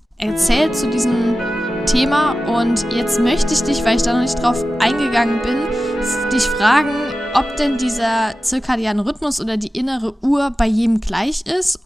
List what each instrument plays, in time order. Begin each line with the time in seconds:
0.26 grand piano E3, viola E4
0.41 grand piano F#3
0.54 grand piano A3, viola G#4
0.69 grand piano C#4
0.83 grand piano E4
0.97 grand piano E3
1.11 grand piano F#3, viola A4
1.26 grand piano A3
1.39 grand piano C#4, viola B4
1.55 grand piano E4
1.67 grand piano E3, viola A4
1.83 grand piano F#3
1.97 grand piano A3
2.11 grand piano C#4
2.25 grand piano E4, viola F#4
2.40 grand piano E3
2.53 grand piano E3, viola G#4
2.69 grand piano G#3
2.83 grand piano B3
2.98 grand piano E4
3.11 grand piano G#4
3.26 grand piano E3
3.40 grand piano G#3
3.55 grand piano B3
3.69 grand piano E4
3.84 grand piano G#4
3.98 grand piano E3
4.12 grand piano G#3
4.27 grand piano B3
4.41 grand piano E4
4.55 grand piano G#4
4.70 grand piano E3
4.83 grand piano G#3, viola F#4
4.98 grand piano B3
5.12 grand piano D4, viola G#4
5.26 grand piano G#4
5.41 grand piano B4
5.55 grand piano G#3
5.69 grand piano B3, viola A4
5.83 grand piano D4
5.97 grand piano G#3, viola B4
6.12 grand piano B3
6.26 grand piano D4
6.40 grand piano G#4
6.54 grand piano B4
6.69 grand piano G#3
6.83 grand piano B3, viola D5
6.97 grand piano D4
7.11 grand piano G#3, viola E5
7.25 grand piano B3
7.40 grand piano C#4
7.54 grand piano G#4
7.68 grand piano G#3
7.82 grand piano B3
7.97 grand piano C#4
8.11 grand piano G#4
8.25 grand piano G#3
8.39 grand piano B3
8.54 grand piano G#3
8.68 grand piano B3
8.83 grand piano G#3
8.97 grand piano B3
9.11 grand piano G#3
9.26 grand piano B3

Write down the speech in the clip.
erzählt zu diesem Thema und jetzt möchte ich dich, weil ich da noch nicht drauf eingegangen bin, dich fragen, ob denn dieser zirkadiane Rhythmus oder die innere Uhr bei jedem gleich ist